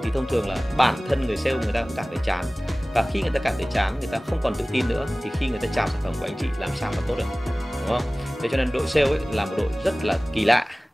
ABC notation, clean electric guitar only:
X:1
M:4/4
L:1/16
Q:1/4=113
K:Ebm
V:1 name="Clean electric guitar"
[GBde]2 z2 [GBde]2 z2 [GBde] z2 [GBdg]2 z3 | [^F^A=B^d]2 z2 [FABd]2 z2 [FABd] z2 [FABd]2 z3 | [GAce]2 z2 [GAcg]2 z2 [GAce] z2 [GAce]2 z3 | [FAcd]2 z2 [FAcd]2 z2 [FAcd] z2 [FAce]2 z3 |
[EGBd]2 z2 [EGBd]2 z2 [EGBd] z2 [EGBe]2 z3 |]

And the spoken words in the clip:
Thì thông thường là bản thân người sale người ta cũng cảm thấy chán. Và khi người ta cảm thấy chán, người ta không còn tự tin nữa, thì khi người ta chào sản phẩm của anh chị, làm sao mà tốt được? Đúng không? Thế cho nên đội sale ấy là một đội rất là kỳ lạ.